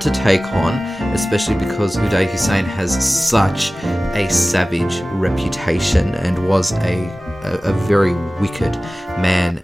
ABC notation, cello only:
X:1
M:4/4
L:1/16
Q:1/4=126
K:Bb
V:1 name="Cello" clef=bass
G,4 B,4 A,4 F,4 | F,4 A,2 B,2 G,2 =E,2 D,3 E, | F,4 G,2 F,2 C,2 C,2 D,4 | [K:Gm] F,4 D,4 =E,4 _E,4 |
D,3 C,3 D,2 B,,2 E,2 F,4 |]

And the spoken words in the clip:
to take on, especially because Uday Hussein has such a savage reputation and was a, a, a very wicked man.